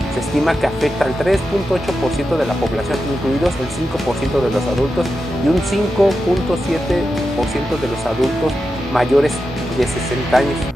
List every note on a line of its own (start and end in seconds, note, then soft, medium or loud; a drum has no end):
0.00 0.21 F#2 loud
0.00 0.13 E3 medium
0.00 0.25 E3 medium
0.00 1.30 A3 medium
0.00 0.14 A3 medium
0.00 0.26 C#4 medium
0.00 1.30 C#4 medium
0.00 0.13 C#4 medium
0.00 1.30 E4 medium
0.00 0.11 E4 medium
0.00 0.28 A4 medium
0.00 1.30 A4 medium
0.00 kick medium
0.00 tambourine medium
0.04 1.07 A2 medium
0.13 0.40 A3 soft
0.13 0.39 C#4 soft
0.13 0.37 E4 medium
0.13 tambourine soft
0.25 0.56 E2 loud
0.25 0.79 E3 medium
0.25 1.05 A3 medium
0.25 0.55 A3 medium
0.25 0.53 C#4 medium
0.25 open hi-hat medium
0.29 0.51 A4 medium
0.29 tambourine soft
0.38 0.52 A3 soft
0.38 0.53 C#4 medium
0.38 0.53 E4 medium
0.38 tambourine soft
0.52 0.67 E3 medium
0.52 0.67 A3 medium
0.52 0.66 C#4 medium
0.52 0.65 E4 medium
0.52 0.80 A4 medium
0.52 kick medium
0.52 tambourine medium
0.66 0.87 A2 medium
0.66 0.79 A3 soft
0.66 0.79 C#4 soft
0.66 0.79 E4 medium
0.66 tambourine soft
0.79 1.19 A2 medium
0.79 1.20 E3 medium
0.79 1.20 A3 medium
0.79 1.19 C#4 medium
0.79 1.18 E4 medium
0.79 1.32 A4 medium
0.79 snare loud
0.79 open hi-hat medium
0.79 tambourine medium
0.96 tambourine medium
1.07 1.17 A2 medium
1.07 tambourine soft
1.19 1.34 A3 soft
1.19 1.33 C#4 medium
1.19 1.33 E4 medium
1.19 tambourine soft
1.32 1.59 E2 medium
1.32 1.54 E2 medium
1.32 1.59 B2 medium
1.32 1.58 E3 loud
1.32 5.54 G#3 medium
1.32 1.60 G#3 medium
1.32 5.54 B3 medium
1.32 1.60 B3 loud
1.32 5.54 E4 medium
1.32 1.60 E4 loud
1.32 5.54 G#4 medium
1.32 1.89 G#4 loud
1.32 kick loud
1.32 open hi-hat medium
1.32 tambourine soft
1.48 tambourine soft
1.59 1.73 E3 medium
1.59 1.73 G#3 medium
1.59 1.73 B3 medium
1.59 1.72 E4 medium
1.59 tambourine medium
1.73 2.03 E2 medium
1.73 1.84 E3 soft
1.73 1.85 G#3 soft
1.73 1.85 B3 soft
1.73 1.86 E4 medium
1.73 tambourine soft
1.85 2.12 E2 medium
1.85 2.12 B2 medium
1.85 2.11 E3 medium
1.85 2.13 G#3 medium
1.85 2.13 B3 medium
1.85 2.13 E4 medium
1.85 2.17 E4 loud
1.85 snare loud
1.85 open hi-hat medium
1.85 tambourine medium
1.90 2.12 G#4 medium
2.01 tambourine soft
2.12 2.23 C#2 medium
2.12 2.25 E3 medium
2.12 2.25 G#3 medium
2.12 2.25 B3 medium
2.12 2.44 C#4 medium
2.12 2.24 E4 medium
2.12 2.41 G#4 medium
2.12 kick medium
2.12 tambourine medium
2.25 2.52 E3 soft
2.25 2.52 G#3 soft
2.25 2.51 B3 medium
2.25 2.50 E4 medium
2.25 tambourine soft
2.38 2.60 B1 loud
2.38 3.44 E2 medium
2.38 3.44 B2 medium
2.38 2.67 E3 medium
2.38 2.67 B3 medium
2.38 2.65 E4 medium
2.38 open hi-hat medium
2.42 3.45 E3 medium
2.42 2.71 B3 medium
2.42 2.64 G#4 medium
2.51 2.63 E3 soft
2.51 2.64 G#3 soft
2.51 2.65 B3 medium
2.51 2.65 E4 medium
2.65 2.78 E3 medium
2.65 2.79 G#3 medium
2.65 2.78 B3 medium
2.65 2.77 E4 medium
2.65 2.94 G#4 medium
2.65 kick medium
2.65 tambourine medium
2.69 2.93 E3 medium
2.69 3.20 G#3 medium
2.78 3.00 E2 loud
2.78 2.92 E3 soft
2.78 2.93 G#3 soft
2.78 2.92 B3 medium
2.78 2.92 E4 medium
2.78 tambourine soft
2.92 3.32 E2 medium
2.92 3.32 B2 medium
2.92 3.32 E3 medium
2.92 3.32 G#3 medium
2.92 3.31 B3 medium
2.92 3.30 E4 medium
2.92 3.47 G#4 medium
2.92 snare loud
2.92 open hi-hat medium
2.92 tambourine loud
3.07 tambourine medium
3.20 3.40 G#2 medium
3.31 3.44 E3 soft
3.31 3.45 G#3 soft
3.31 3.44 B3 medium
3.31 3.45 E4 medium
3.31 tambourine soft
3.45 3.72 E2 medium
3.45 3.66 E2 loud
3.45 3.72 B2 medium
3.45 3.69 E3 medium
3.45 3.71 G#3 loud
3.45 3.71 B3 medium
3.45 3.72 E4 medium
3.45 3.99 G#4 medium
3.45 kick loud
3.45 open hi-hat medium
3.45 tambourine soft
3.60 tambourine soft
3.70 3.84 E3 medium
3.70 3.84 G#3 medium
3.70 3.84 B3 medium
3.70 3.82 E4 medium
3.70 tambourine medium
3.83 4.15 E2 medium
3.83 3.95 E3 soft
3.83 3.96 G#3 soft
3.83 3.96 B3 medium
3.83 3.97 E4 medium
3.83 tambourine soft
3.96 4.24 E2 medium
3.96 4.24 B2 medium
3.96 4.20 E3 medium
3.96 4.27 F#3 medium
3.96 4.21 G#3 medium
3.96 4.22 B3 medium
3.96 4.23 E4 medium
3.96 4.22 G#4 medium
3.96 snare loud
3.96 open hi-hat medium
3.96 tambourine medium
4.22 4.36 E3 medium
4.22 4.36 G#3 medium
4.22 4.35 B3 medium
4.22 4.35 E4 medium
4.22 4.52 G#4 medium
4.22 kick medium
4.22 tambourine medium
4.26 4.45 C#2 loud
4.26 4.49 E3 medium
4.26 4.53 G#3 medium
4.36 4.63 E3 soft
4.36 4.62 G#3 soft
4.36 4.62 B3 medium
4.36 4.60 E4 medium
4.36 tambourine soft
4.50 4.81 B1 medium
4.50 5.56 E2 medium
4.50 5.56 B2 medium
4.50 4.79 E3 medium
4.50 4.78 B3 medium
4.50 4.76 B3 loud
4.50 4.77 E4 medium
4.50 4.76 G#4 medium
4.50 open hi-hat medium
4.54 5.57 E3 medium
4.62 4.75 E3 soft
4.62 4.76 G#3 medium
4.62 4.77 B3 medium
4.62 4.76 E4 medium
4.76 4.90 E3 medium
4.76 4.91 G#3 medium
4.76 5.31 B3 loud
4.76 4.89 B3 medium
4.76 4.89 E4 medium
4.76 5.06 G#4 medium
4.76 kick medium
4.76 tambourine medium
4.80 5.03 E3 medium
4.90 5.11 E2 loud
4.90 5.03 E3 soft
4.90 5.03 G#3 soft
4.90 5.03 B3 medium
4.90 5.04 E4 medium
4.90 tambourine soft
5.03 5.44 E2 medium
5.03 5.44 B2 medium
5.03 5.44 E3 medium
5.03 5.44 G#3 medium
5.03 5.43 B3 medium
5.03 5.42 E4 medium
5.03 5.57 G#4 medium
5.03 snare loud
5.03 open hi-hat medium
5.03 tambourine medium
5.18 tambourine medium
5.29 5.40 E2 medium
5.29 5.85 G3 medium
5.43 5.56 E3 soft
5.43 5.56 G#3 soft
5.43 5.56 B3 soft
5.43 5.57 E4 medium
5.43 tambourine soft
5.56 6.36 G2 medium
5.56 6.62 G2 medium
5.56 5.78 G2 medium
5.56 6.37 D3 medium
5.56 6.62 D3 medium
5.56 5.82 G3 medium
5.56 7.42 A3 medium
5.56 5.83 B3 medium
5.56 7.42 B3 medium
5.56 7.41 D4 medium
5.56 5.83 D4 medium
5.56 7.42 G4 medium
5.56 5.84 A4 loud
5.56 kick loud
5.56 open hi-hat medium
5.56 tambourine soft
5.60 6.63 G3 loud
5.60 6.12 G4 loud
5.70 tambourine soft
5.83 5.97 G3 medium
5.83 6.35 A3 loud
5.83 5.97 B3 medium
5.83 5.97 D4 medium
5.83 5.96 A4 medium
5.83 tambourine medium
5.97 6.27 G2 medium
5.97 6.10 B3 soft
5.97 6.11 D4 medium
5.97 6.10 A4 medium
5.97 tambourine soft
6.09 6.35 G3 medium
6.09 6.36 B3 medium
6.09 6.37 D4 medium
6.09 6.35 G4 medium
6.09 6.37 A4 medium
6.09 snare loud
6.09 open hi-hat medium
6.09 tambourine medium
6.23 tambourine soft
6.35 6.47 E2 loud
6.35 6.50 G3 medium
6.35 6.57 B3 loud
6.35 6.50 B3 medium
6.35 6.50 D4 medium
6.35 6.64 G4 medium
6.35 6.49 A4 medium
6.35 kick medium
6.35 tambourine medium
6.40 6.61 G3 medium
6.49 6.77 B3 soft
6.49 6.76 D4 soft
6.49 6.74 A4 medium
6.49 tambourine soft
6.57 6.63 B3 medium
6.62 6.84 D2 medium
6.62 7.41 G2 medium
6.62 7.42 D3 medium
6.62 6.91 G3 medium
6.62 6.91 B3 medium
6.62 6.90 C#4 loud
6.62 6.89 D4 medium
6.62 6.88 G4 medium
6.62 open hi-hat medium
6.66 7.43 G3 medium
6.76 6.89 B3 soft
6.76 6.89 D4 medium
6.76 6.90 A4 medium
6.89 7.03 G3 medium
6.89 7.03 B3 medium
6.89 7.42 D4 loud
6.89 7.03 D4 medium
6.89 7.18 G4 medium
6.89 7.02 A4 medium
6.89 kick medium
6.89 tambourine medium
7.03 7.24 G#2 loud
7.03 7.16 B3 soft
7.03 7.17 D4 soft
7.03 7.16 A4 medium
7.03 tambourine soft
7.15 7.41 G2 medium
7.15 7.41 D3 medium
7.15 7.42 G3 medium
7.15 7.43 B3 medium
7.15 7.44 D4 medium
7.15 7.43 A4 loud
7.15 snare loud
7.15 open hi-hat medium
7.15 tambourine loud
7.19 7.41 G4 medium
7.28 tambourine medium
7.41 7.96 A2 medium
7.41 7.63 A2 medium
7.41 7.94 E3 medium
7.41 7.95 A3 medium
7.41 7.60 A#3 medium
7.41 7.95 C#4 medium
7.41 7.61 D4 medium
7.41 7.96 E4 medium
7.41 7.61 F4 medium
7.41 7.71 A4 medium
7.41 7.61 A#4 medium
7.41 kick loud
7.56 tambourine soft
7.62 8.76 A3 medium
7.62 8.75 C#4 medium
7.62 8.74 E4 medium
7.62 8.76 A4 medium
7.68 8.48 A2 medium
7.68 7.90 A2 loud
7.68 8.21 E3 loud
7.68 8.22 A3 loud
7.68 8.23 C#4 loud
7.68 8.24 A4 loud
7.68 open hi-hat medium
7.68 tambourine soft
7.83 tambourine soft
7.95 8.09 E3 medium
7.95 8.09 A3 medium
7.95 8.09 C#4 medium
7.95 8.07 E4 medium
7.95 tambourine medium
8.08 8.40 A2 medium
8.08 8.22 A3 medium
8.08 8.22 C#4 medium
8.08 8.22 E4 medium
8.08 tambourine soft
8.21 8.49 A2 medium
8.21 8.46 E3 medium
8.21 8.47 A3 medium
8.21 8.48 C#4 medium
8.21 8.52 E4 loud
8.21 8.50 E4 medium
8.21 8.46 A4 medium
8.21 snare loud
8.21 open hi-hat medium
8.21 tambourine medium
8.47 8.69 F#2 loud
8.47 8.62 E3 medium
8.47 8.62 A3 medium
8.47 8.63 C#4 medium
8.47 8.79 C#4 medium
8.47 8.61 E4 medium
8.47 8.73 A4 medium
8.47 kick medium
8.47 tambourine medium
8.51 8.76 A2 medium
8.51 8.75 E3 medium
8.62 8.76 A3 soft
8.62 8.76 C#4 medium
8.62 8.75 E4 medium
8.62 tambourine soft
8.74 8.88 E2 medium
8.74 8.89 B2 medium
8.74 8.89 E3 medium
8.74 9.80 G#3 medium
8.74 8.88 G#3 medium
8.74 9.80 B3 medium
8.74 8.87 B3 medium
8.74 9.29 B3 medium
8.74 9.81 E4 medium
8.74 8.86 E4 medium
8.74 9.80 G#4 medium
8.74 8.99 G#4 loud
8.87 8.99 E3 soft
8.87 9.00 G#3 medium
8.87 9.00 B3 soft
8.87 9.01 E4 medium
9.00 9.14 E3 medium
9.00 9.15 G#3 medium
9.00 9.15 B3 medium
9.00 9.13 E4 medium
9.00 9.29 G#4 medium
9.04 9.27 E3 medium
9.14 9.27 E3 soft
9.14 9.27 G#3 soft
9.14 9.27 B3 soft
9.14 9.28 E4 medium
9.27 9.68 E2 medium
9.27 9.68 B2 medium
9.27 9.68 E3 medium
9.27 9.68 G#3 medium
9.27 9.67 B3 medium
9.27 9.66 E4 medium
9.27 9.81 G#4 medium
9.27 snare medium
9.56 snare medium
9.68 9.79 E3 soft
9.68 9.79 G#3 medium
9.68 9.80 B3 medium
9.68 9.81 E4 medium
9.68 snare medium
9.80 10.07 E2 loud
9.80 10.02 E2 medium
9.80 10.08 B2 medium
9.80 10.07 E3 medium
9.80 10.08 G#3 medium
9.80 10.71 G#3 medium
9.80 10.08 B3 loud
9.80 10.71 B3 medium
9.80 10.08 E4 medium
9.80 10.71 E4 medium
9.80 10.71 G#4 medium
9.80 10.36 G#4 loud
9.80 kick loud
9.80 crash loud
9.80 tambourine soft
9.80 crash medium
9.85 10.61 E3 loud
9.85 10.71 E3 medium
9.96 tambourine soft
10.08 10.22 E3 medium
10.08 10.22 G#3 medium
10.08 10.21 B3 medium
10.08 10.20 E4 medium
10.08 tambourine medium
10.08 crash medium
10.21 10.52 E2 medium
10.21 10.33 E3 soft
10.21 10.33 G#3 medium
10.21 10.34 B3 medium
10.21 10.34 E4 medium
10.21 tambourine soft
10.34 10.61 E2 medium
10.34 10.61 B2 medium
10.34 10.59 E3 medium
10.34 10.59 G#3 medium
10.34 10.60 B3 medium
10.34 10.62 E4 loud
10.34 10.61 E4 medium
10.34 10.60 G#4 medium
10.34 snare loud
10.34 tambourine medium
10.34 crash medium
10.60 10.71 C#2 loud
10.60 10.71 B2 medium
10.60 10.71 E3 medium
10.60 10.71 G#3 medium
10.60 10.71 B3 medium
10.60 10.71 C#4 loud
10.60 10.71 E4 medium
10.60 10.71 G#4 medium
10.60 kick loud
10.60 tambourine medium
10.60 crash medium
10.65 10.71 E2 medium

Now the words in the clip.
Se estima que afecta al 3.8% de la población, incluidos el 5% de los adultos y un 5.7% de los adultos mayores de 60 años.